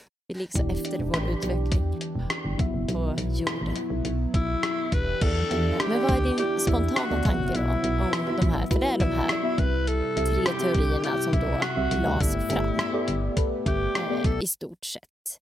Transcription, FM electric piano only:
0.54 1.39 E3 medium
0.54 2.55 B3 medium
0.54 2.55 E4 medium
0.54 2.56 G4 medium
0.54 2.56 D5 medium
2.58 3.43 B2 medium
2.58 4.88 B3 medium
2.58 4.88 E4 medium
2.58 4.88 F#4 medium
2.58 4.89 E5 medium
5.21 6.05 E3 medium
5.21 5.46 B3 medium
5.21 5.47 E4 medium
5.21 5.47 G4 medium
5.21 5.47 D5 medium
5.50 5.88 B3 medium
5.50 5.88 E4 medium
5.50 5.89 G4 medium
5.50 5.89 E5 medium
5.94 6.32 B3 medium
5.94 6.32 E4 medium
5.94 6.32 G4 medium
5.94 6.33 D5 medium
6.38 6.63 B3 medium
6.38 6.63 E4 medium
6.38 6.63 G4 medium
6.38 6.64 D5 medium
6.66 7.05 B3 medium
6.66 7.05 E4 medium
6.66 7.05 G4 medium
6.66 7.05 D5 medium
7.10 7.23 B3 medium
7.10 7.24 E4 medium
7.10 7.26 G4 medium
7.10 7.26 D5 medium
7.25 8.09 B2 medium
7.25 7.76 B3 medium
7.25 7.76 E4 medium
7.25 7.76 F#4 medium
7.25 7.76 E5 medium
7.83 8.21 B3 medium
7.83 8.21 E4 medium
7.83 8.22 F#4 medium
7.83 8.22 E5 medium
8.27 8.65 B3 medium
8.27 8.65 E4 medium
8.27 8.65 F#4 medium
8.27 8.65 E5 medium
8.70 8.96 B3 medium
8.70 8.96 E4 medium
8.70 8.96 F#4 medium
8.70 8.97 B4 medium
8.99 9.38 B3 medium
8.99 9.38 E4 medium
8.99 9.38 F#4 medium
8.99 9.38 D5 medium
9.43 9.58 B3 medium
9.43 9.57 E4 medium
9.43 9.58 F#4 medium
9.43 9.58 E5 medium
9.58 10.42 C3 medium
9.58 10.09 C4 medium
9.58 10.09 E4 medium
9.58 10.09 G4 medium
9.58 10.09 E5 medium
10.16 10.54 C4 medium
10.16 10.54 E4 medium
10.16 10.55 G4 medium
10.16 10.55 E5 medium
10.60 10.98 C4 medium
10.60 10.98 E4 medium
10.60 10.98 G4 medium
10.60 10.98 E5 medium
11.03 11.29 C4 medium
11.03 11.29 E4 medium
11.03 11.29 G4 medium
11.03 11.29 E5 medium
11.32 11.71 C4 medium
11.32 11.71 E4 medium
11.32 11.71 G4 medium
11.32 11.71 E5 medium
11.76 12.15 G3 medium
11.76 12.14 C4 medium
11.76 12.14 E4 medium
11.76 12.15 E5 medium
12.20 13.04 G2 medium
12.20 12.45 B3 medium
12.20 12.46 G4 medium
12.20 12.46 A4 medium
12.20 12.46 D5 medium
12.49 12.87 B3 medium
12.49 12.87 G4 medium
12.49 12.88 A4 medium
12.49 12.88 E5 medium
12.93 13.31 B3 medium
12.93 13.31 G4 medium
12.93 13.31 A4 medium
12.93 13.32 D5 medium
13.36 13.62 B3 medium
13.36 13.62 G4 medium
13.36 13.62 A4 medium
13.36 13.63 B4 medium
13.65 14.04 B3 medium
13.65 14.04 G4 medium
13.65 14.04 A4 medium
13.65 14.04 E5 medium
14.09 14.41 B3 medium
14.09 14.41 G4 medium
14.09 14.41 A4 medium
14.09 14.41 D5 medium

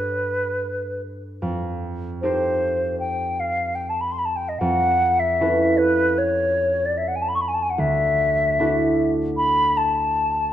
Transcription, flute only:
0.00 1.02 B4 medium
2.21 2.98 C5 medium
3.00 3.41 G5 medium
3.40 3.77 F5 medium
3.75 3.91 G5 soft
3.89 4.02 A5 soft
4.01 4.13 B5 soft
4.12 4.20 C6 medium
4.18 4.27 B5 soft
4.25 4.38 A5 soft
4.36 4.50 G5 soft
4.49 4.60 D#5 soft
4.59 5.21 F#5 medium
5.19 5.79 E5 medium
5.78 6.20 B4 medium
6.18 6.87 C#5 medium
6.85 6.99 D5 soft
6.97 7.09 E5 soft
7.08 7.17 F#5 soft
7.16 7.23 G#5 soft
7.22 7.30 A5 soft
7.28 7.37 B5 soft
7.35 7.43 C#6 soft
7.41 7.49 B5 soft
7.48 7.55 G#5 soft
7.54 7.64 A5 soft
7.62 7.71 G#5 soft
7.70 7.81 F#5 soft
7.79 9.11 E5 medium
9.37 9.78 B5 medium
9.77 10.53 A5 medium

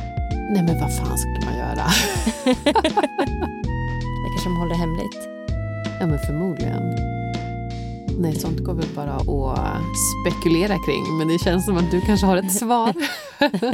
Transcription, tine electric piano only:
0.00 0.26 G3 medium
0.00 0.26 A#3 medium
0.00 0.27 D4 medium
0.00 0.27 F4 medium
0.00 0.27 A4 medium
0.29 0.67 G3 soft
0.29 0.67 A#3 soft
0.29 0.67 D4 soft
0.29 0.68 F4 soft
0.29 0.68 A4 medium
0.67 3.22 A3 medium
0.67 3.23 B3 medium
0.67 3.23 D#4 medium
0.67 3.23 F#4 medium
0.67 3.24 B4 medium
3.26 3.63 A3 medium
3.26 3.62 B3 soft
3.26 3.64 D#4 soft
3.26 3.64 F#4 soft
3.26 3.64 G#4 medium
3.62 6.55 G#3 medium
3.62 6.56 B3 medium
3.62 6.56 E4 medium
3.62 6.57 B4 medium
6.59 8.05 G#3 medium
6.59 8.05 A#3 medium
6.59 8.05 C#4 medium
6.59 8.06 F4 medium
6.59 8.06 A#4 medium
8.07 9.53 G3 medium
8.07 9.53 B3 medium
8.07 9.53 C#4 medium
8.07 9.54 F#4 medium
8.07 9.54 A4 medium
9.56 11.75 G3 medium
9.56 11.74 G#3 medium
9.56 11.75 C4 medium
9.56 11.75 D#4 medium
9.56 11.75 C5 medium
11.78 12.52 G#3 soft
11.78 12.51 C4 soft
11.78 12.52 D#4 soft
11.78 12.52 G4 soft
11.78 12.52 D5 medium

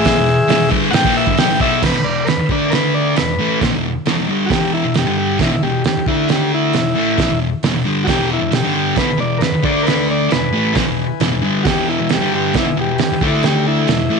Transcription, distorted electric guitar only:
0.05 0.16 A#2 medium
0.05 0.17 F3 loud
0.17 0.35 E2 medium
0.17 0.35 B2 medium
0.48 0.57 E2 medium
0.48 0.57 B2 loud
0.58 0.69 E2 medium
0.58 0.71 B2 medium
0.70 0.92 G2 medium
0.70 0.91 D3 loud
0.70 0.93 G3 loud
0.91 1.03 A2 loud
0.91 1.04 E3 medium
1.03 1.26 A#2 medium
1.03 1.27 F3 loud
1.03 1.27 A#3 loud
1.26 1.37 G2 loud
1.26 1.37 D3 loud
1.38 1.49 B2 medium
1.38 1.49 F#3 loud
1.49 1.59 A2 loud
1.49 1.60 E3 loud
1.59 1.82 B2 loud
1.59 1.82 F#3 loud
1.59 1.83 B3 loud
1.83 1.92 E2 medium
1.83 1.94 B2 loud
1.94 muted distorted electric guitar stroke soft
2.05 2.23 E2 medium
2.05 2.23 B2 medium
2.27 muted distorted electric guitar stroke medium
2.38 muted distorted electric guitar stroke medium
2.50 3.16 D3 medium
2.50 3.16 A3 medium
2.50 3.17 D4 medium
3.17 3.35 E2 medium
3.17 3.35 B2 medium
3.39 3.61 A2 medium
3.39 3.61 E3 loud
3.39 3.61 A3 loud
3.62 3.72 A#2 loud
3.62 3.72 F3 loud
3.74 3.91 E2 medium
3.74 3.91 B2 medium
4.06 4.16 E2 medium
4.06 4.17 B2 medium
4.18 4.28 E2 medium
4.18 4.29 B2 medium
4.28 4.49 G2 medium
4.28 4.50 D3 medium
4.28 4.50 G3 medium
4.50 4.83 E2 medium
4.50 4.83 B2 loud
4.50 4.84 E3 loud
4.84 4.95 E2 medium
4.84 4.95 B2 medium
4.96 5.06 E2 medium
4.96 5.06 B2 medium
5.06 5.39 G2 medium
5.06 5.39 D3 medium
5.06 5.40 G3 loud
5.40 5.50 E2 medium
5.40 5.51 B2 loud
5.52 muted distorted electric guitar stroke medium
5.63 5.80 E2 medium
5.63 5.80 B2 medium
5.85 muted distorted electric guitar stroke soft
5.97 muted distorted electric guitar stroke medium
6.07 6.73 D3 medium
6.07 6.74 A3 medium
6.07 6.74 D4 medium
6.75 6.92 E2 soft
6.75 6.92 B2 medium
6.95 7.17 A2 loud
6.95 7.18 E3 medium
6.95 7.18 A3 loud
7.17 7.28 A#2 loud
7.17 7.29 F3 loud
7.31 7.48 E2 medium
7.31 7.48 B2 medium
7.64 7.74 E2 medium
7.64 7.74 B2 loud
7.75 7.85 E2 medium
7.75 7.86 B2 medium
7.85 8.06 G2 medium
7.85 8.07 D3 medium
7.85 8.08 G3 medium
8.06 8.38 E2 medium
8.06 8.38 B2 loud
8.06 8.41 E3 loud
8.39 8.50 E2 medium
8.39 8.51 B2 medium
8.52 8.63 E2 soft
8.52 8.63 B2 medium
8.63 8.96 G2 medium
8.63 8.97 D3 medium
8.63 8.97 G3 loud
8.96 9.05 E2 loud
8.96 9.08 B2 loud
9.06 muted distorted electric guitar stroke medium
9.18 9.37 E2 medium
9.18 9.37 B2 medium
9.41 muted distorted electric guitar stroke medium
9.52 muted distorted electric guitar stroke medium
9.62 10.30 D3 medium
9.62 10.31 A3 medium
9.62 10.31 D4 medium
10.30 10.49 E2 medium
10.30 10.49 B2 medium
10.53 10.74 A2 medium
10.53 10.75 E3 medium
10.53 10.76 A3 loud
10.74 10.86 A#2 medium
10.74 10.86 F3 loud
10.86 11.04 E2 medium
10.86 11.05 B2 medium
11.21 11.30 E2 medium
11.21 11.30 B2 loud
11.31 11.42 E2 medium
11.31 11.42 B2 medium
11.42 11.64 G2 medium
11.42 11.65 D3 medium
11.42 11.65 G3 loud
11.66 11.97 E2 medium
11.66 11.98 B2 loud
11.66 11.99 E3 loud
11.99 12.09 E2 medium
11.99 12.09 B2 medium
12.10 12.20 E2 medium
12.10 12.21 B2 medium
12.20 12.53 G2 medium
12.20 12.54 D3 loud
12.20 12.54 G3 loud
12.54 12.64 E2 medium
12.54 12.65 B2 loud
12.65 muted distorted electric guitar stroke medium
12.77 12.95 E2 medium
12.77 12.95 B2 medium
12.99 muted distorted electric guitar stroke medium
13.12 muted distorted electric guitar stroke medium
13.22 13.88 D3 medium
13.22 13.89 A3 medium
13.22 13.89 D4 medium
13.88 14.06 E2 medium
13.88 14.06 B2 medium
14.10 14.19 A2 loud
14.10 14.19 E3 medium
14.10 14.19 A3 loud

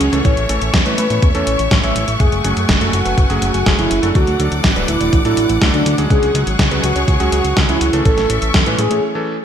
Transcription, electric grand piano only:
0.13 0.44 E3 medium
0.13 0.44 A3 medium
0.13 0.44 C#4 medium
0.13 0.44 A4 loud
0.49 0.69 E3 medium
0.49 0.69 A3 medium
0.49 0.69 C#4 medium
0.49 0.69 A4 medium
0.86 1.05 E3 medium
0.86 1.05 A3 medium
0.86 1.05 C#4 medium
0.86 1.05 B4 medium
1.10 1.31 E3 medium
1.10 1.31 A3 medium
1.10 1.31 C#4 medium
1.10 1.31 C#5 medium
1.35 1.54 E3 medium
1.35 1.54 A3 medium
1.35 1.54 C#4 medium
1.35 1.54 A4 loud
1.83 2.03 E3 medium
1.83 2.03 A3 medium
1.83 2.03 C#4 medium
1.83 2.03 C#5 loud
2.44 2.64 F#3 medium
2.44 2.64 A3 medium
2.44 2.64 C#4 medium
2.44 2.64 G#4 loud
2.81 3.00 F#3 medium
2.81 3.00 A3 medium
2.81 3.00 C#4 medium
2.81 3.00 A4 medium
3.05 3.26 F#3 medium
3.05 3.26 A3 medium
3.05 3.26 C#4 medium
3.05 3.26 B4 medium
3.30 3.49 F#3 loud
3.30 3.49 A3 medium
3.30 3.49 C#4 medium
3.30 3.49 G#4 loud
3.66 3.97 F#3 medium
3.66 3.97 A3 medium
3.66 3.97 C#4 medium
3.66 3.97 G#4 loud
4.03 4.34 F#3 medium
4.03 4.34 A3 medium
4.03 4.34 D4 medium
4.03 4.34 A4 loud
4.40 4.59 F#3 medium
4.40 4.59 A3 medium
4.40 4.59 D4 medium
4.40 4.59 A4 loud
4.76 4.95 F#3 medium
4.76 4.95 A3 medium
4.76 4.95 D4 medium
4.76 4.95 B4 loud
5.01 5.21 F#3 medium
5.01 5.21 A3 medium
5.01 5.21 D4 medium
5.01 5.21 D5 medium
5.25 5.44 F#3 medium
5.25 5.44 A3 medium
5.25 5.44 D4 medium
5.25 5.44 A4 loud
5.62 5.92 F#3 medium
5.62 5.92 A3 medium
5.62 5.92 D4 medium
5.62 5.92 A4 loud
5.98 6.29 F#3 medium
5.98 6.29 G#3 medium
5.98 6.29 C#4 medium
5.98 6.29 G#4 loud
6.35 6.54 F#3 medium
6.35 6.54 G#3 medium
6.35 6.54 C#4 medium
6.35 6.54 G#4 loud
6.71 6.91 F#3 medium
6.71 6.91 G#3 medium
6.71 6.91 C#4 medium
6.71 6.91 B4 loud
6.96 7.16 F#3 medium
6.96 7.16 G#3 medium
6.96 7.16 C#4 medium
6.96 7.16 C#5 medium
7.20 7.39 F#3 loud
7.20 7.39 G#3 medium
7.20 7.39 C#4 medium
7.20 7.39 G#4 loud
7.57 7.87 F#3 loud
7.57 7.87 G#3 medium
7.57 7.87 C#4 medium
7.57 7.87 G#4 loud
7.93 8.24 E3 medium
7.93 8.24 A3 medium
7.93 8.24 C#4 medium
7.93 8.24 A4 loud
8.30 8.49 E3 medium
8.30 8.49 A3 medium
8.30 8.49 C#4 medium
8.30 8.49 A4 loud
8.66 8.86 E3 medium
8.66 8.86 A3 medium
8.66 8.86 C#4 medium
8.66 8.86 B4 loud
8.91 9.12 E3 medium
8.91 9.12 A3 medium
8.91 9.12 C#4 medium
8.91 9.12 C#5 medium
9.15 9.34 E3 loud
9.15 9.34 A3 medium
9.15 9.34 C#4 medium
9.15 9.34 A4 loud

